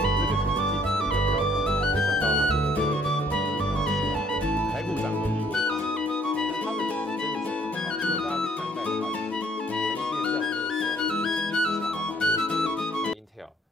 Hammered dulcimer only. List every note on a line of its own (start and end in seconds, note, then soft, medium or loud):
0.00 1.12 G4 medium
0.00 2.83 A4 medium
0.00 1.10 B4 medium
0.00 0.29 C#5 medium
0.00 0.83 E5 medium
0.29 0.45 C#5 medium
0.46 0.62 C#5 medium
0.56 1.00 D5 medium
0.83 1.65 E5 medium
1.00 1.33 D5 medium
1.10 3.31 B4 medium
1.27 1.44 C#5 medium
1.38 2.76 D5 medium
1.66 2.48 E5 medium
1.80 1.98 F#5 medium
1.92 2.10 G5 medium
2.10 2.27 G5 medium
2.21 4.36 F#5 medium
2.48 4.78 E5 medium
2.77 2.99 D5 medium
2.93 3.10 C#5 medium
3.04 3.59 D5 medium
3.32 3.87 B4 medium
3.59 3.82 D5 medium
3.76 6.31 C#5 medium
3.87 4.30 B4 medium
4.15 4.42 A4 medium
4.30 7.04 B4 medium
4.42 7.35 A4 medium